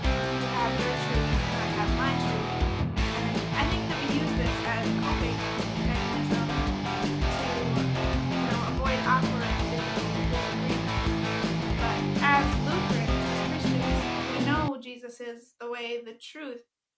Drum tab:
CC |x-x-x-x-x-x-x-x-|x-x-x-x---------|x-x-x-x-x-x-x-x-|x-x-x-x-x-x-x-x-|
SD |--------o-------|--------o-------|----o-------o---|----o-------o---|
T2 |----------------|------------o---|----------------|----------------|
FT |----------------|--------------o-|----------------|----------------|
BD |o-----------o-o-|----o-------o---|o------oo------o|o------oo------o|

CC |x-x-x-x-x-x-x-x-|x-x-x-x-x-x-x-x-|x-x-x-x-x-x-x-x-|x-x-x-x-x-x-x-x-|
SD |----o-------o---|----o-------o---|----o-------o---|----o-------o---|
T2 |----------------|----------------|----------------|----------------|
FT |----------------|----------------|----------------|----------------|
BD |o------oo-----o-|-------oo------o|o------oo------o|o------oo------o|

CC |x-x-x-x-x-x-x-x-|x-x-x-x---------|
SD |----o-------o---|----o-------o---|
T2 |----------------|----------------|
FT |----------------|--------------o-|
BD |o------oo-----o-|-------o--------|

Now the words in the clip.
you have your truth and I have my truth. And I think that we use this as a coping mechanism to, you know, avoid awkward and difficult disagreements. But as Lutherans, as Christians, we know Jesus is the way, the truth,